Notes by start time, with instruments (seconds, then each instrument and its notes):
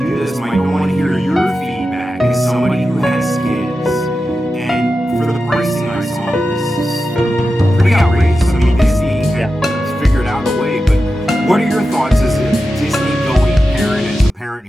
Already playing: upright piano B2 G#3 B3, string section C#3 G#3 B3 E4 B4, grand piano C#5
0.11 upright piano G#4
0.50 upright piano F#2, string section F#3 A#3 A#4, grand piano A#4
0.94 upright piano C#3
1.36 upright piano A#3, grand piano F#5
1.79 upright piano C#4
2.20 upright piano B2, string section D#3 F#3 B3 F#4 B4, grand piano D#5
2.63 upright piano F#3
3.03 upright piano B3, grand piano C#5
3.47 upright piano D#4
3.86 upright piano F#4, grand piano B4
4.29 upright piano D#4
4.69 upright piano B3, grand piano F5
5.10 string section A#2 D3 F3 F4 A#5, upright piano A#2
5.52 upright piano F3, grand piano D5
5.94 upright piano D4
6.27 grand piano D5
6.33 upright piano F4, grand piano B4
6.77 upright piano D4
7.16 upright piano F4, grand piano A#4, high tom
7.39 high tom
7.59 upright piano D4, mid tom
7.80 mid tom
7.98 upright piano F4, grand piano F5, mid tom
8.21 mid tom
8.41 upright piano F3, floor tom
8.62 floor tom
8.79 nylon-string guitar G#2 D#3 G#3 B3 D#4, upright piano G#2, string section D#3 G#3 B3 G#4 B4, grand piano D#5, kick, closed hi-hat, riser
8.83 nylon-string guitar G#4
9.22 upright piano D#3, nylon-string guitar G#3 B3 D#4 G#4, closed hi-hat
9.62 upright piano B3, grand piano C#5, cross-stick, closed hi-hat
10.05 upright piano D#4, kick, closed hi-hat
10.26 cross-stick
10.45 nylon-string guitar G#3 B3 D#4 G#4, upright piano G#4, grand piano B4, closed hi-hat
10.87 upright piano D#4, kick, closed hi-hat
11.27 nylon-string guitar G#3 B3 D#4 G#4, upright piano B3, grand piano F5, cross-stick, closed hi-hat
11.70 upright piano D#4, closed hi-hat
11.91 closed hi-hat
12.10 upright piano C#2, nylon-string guitar C#3 G#3 D#4 F4 G#4, string section G#3 C#4 F4 C#5, grand piano D#5, kick, closed hi-hat
12.52 upright piano G#2, nylon-string guitar D#4 F4 G#4, closed hi-hat
12.93 upright piano C#3, grand piano C#5, cross-stick, closed hi-hat
13.35 upright piano F3, grand piano D#5, kick, closed hi-hat
13.57 kick, cross-stick
13.77 nylon-string guitar G#3 D#4 F4 G#4, upright piano G#3, closed hi-hat
14.20 upright piano F3, kick, closed hi-hat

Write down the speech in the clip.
do this, Mike, I want to hear your feedback as somebody who has kids. And for the pricing I saw on this is pretty outrageous. I mean, Disney had Yeah. figured out a way, but what are your thoughts as a Disney going parent, as a parent